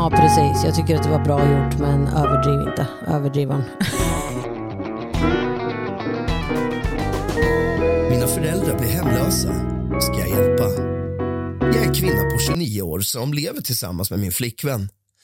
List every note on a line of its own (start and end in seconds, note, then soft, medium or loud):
0.11 1.34 F#1 medium
0.11 0.37 A#3 medium
0.11 0.37 F#4 medium
0.11 0.37 G#4 medium
0.11 1.78 G#5 loud
0.54 0.79 A#3 medium
0.54 0.79 F#4 medium
0.54 0.80 G#4 medium
0.96 1.21 A#3 medium
0.96 1.22 F#4 medium
0.96 1.22 G#4 medium
1.37 2.62 C#2 medium
1.37 1.63 A#3 medium
1.37 1.64 F#4 medium
1.37 1.64 G#4 loud
1.80 2.06 A#3 medium
1.80 2.06 F#4 medium
1.80 2.06 G#4 medium
2.22 2.48 A#3 medium
2.22 2.49 F#4 medium
2.22 2.49 G#4 medium
2.22 2.66 E5 medium
2.65 2.91 C#4 medium
2.65 2.91 D#4 medium
2.65 2.92 F#4 medium
2.65 3.96 D#5 medium
3.08 3.34 C#4 medium
3.08 3.34 D#4 soft
3.08 3.34 F#4 medium
3.50 3.76 C#4 medium
3.50 3.77 D#4 medium
3.50 3.77 F#4 medium
3.92 4.19 C#4 medium
3.92 4.19 D#4 medium
3.92 4.19 F#4 medium
3.92 5.26 C#5 medium
4.35 4.61 C#4 medium
4.35 4.62 D#4 medium
4.35 4.62 F#4 medium
4.79 5.05 C#4 medium
4.79 5.05 D#4 medium
4.79 5.05 F#4 medium
5.21 5.47 D#3 medium
5.21 5.47 B3 medium
5.21 5.47 D#4 medium
5.21 6.65 F#4 medium
5.21 5.47 A#4 medium
5.64 5.90 D#3 medium
5.64 5.90 B3 soft
5.64 5.90 D#4 soft
5.64 5.90 A#4 medium
6.05 6.32 D#3 medium
6.05 6.32 B3 medium
6.05 6.32 D#4 medium
6.05 6.33 A#4 medium
6.49 6.75 D#3 medium
6.49 6.75 B3 medium
6.49 6.75 D#4 medium
6.49 6.76 A#4 medium
6.65 7.42 E4 medium
6.90 7.17 D#3 medium
6.90 7.18 B3 medium
6.90 7.18 D#4 medium
6.90 7.18 A#4 medium
7.34 7.60 D#3 medium
7.34 7.61 B3 medium
7.34 7.61 D#4 medium
7.34 7.61 A#4 medium
7.34 7.75 A#4 medium
7.77 9.01 E1 loud
7.77 8.03 D#4 medium
7.77 8.03 E4 medium
7.77 8.04 G#4 medium
7.81 9.11 B4 medium
8.20 8.46 D#4 medium
8.20 8.46 E4 medium
8.20 8.46 G#4 medium
8.61 8.88 D#4 medium
8.61 8.88 E4 medium
8.61 8.88 G#4 medium
9.05 10.34 B1 loud
9.05 9.31 D#4 medium
9.05 9.31 E4 medium
9.05 9.32 G#4 medium
9.05 9.93 D#5 medium
9.49 9.74 D#4 medium
9.49 9.75 E4 soft
9.49 9.74 G#4 medium
9.90 10.16 D#4 medium
9.90 10.17 E4 medium
9.90 10.17 G#4 medium
9.90 10.36 C#5 medium
10.32 11.57 F#1 medium
10.32 10.59 B3 medium
10.32 10.59 E4 medium
10.32 10.59 F#4 medium
10.37 11.59 B4 medium
10.76 11.02 B3 medium
10.76 11.02 E4 medium
10.76 11.02 F#4 medium
11.19 11.45 B3 medium
11.19 11.45 E4 medium
11.19 11.45 F#4 medium
11.61 12.55 C#2 medium
11.61 11.87 B3 medium
11.61 11.87 E4 medium
11.61 11.87 F#4 loud
11.65 12.07 F#4 medium
12.03 12.30 E4 medium
12.03 12.30 F#4 medium
12.07 12.45 A#4 medium
12.46 12.55 B3 medium
12.46 12.55 E4 medium
12.46 12.55 F#4 medium
12.46 12.55 C#5 medium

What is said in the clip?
Ja, precis. Jag tycker att det var bra gjort, men överdriv inte. Överdrivan. Mina föräldrar blir hemlösa. Ska jag hjälpa? Jag är en kvinna på 29 år som lever tillsammans med min flickvän.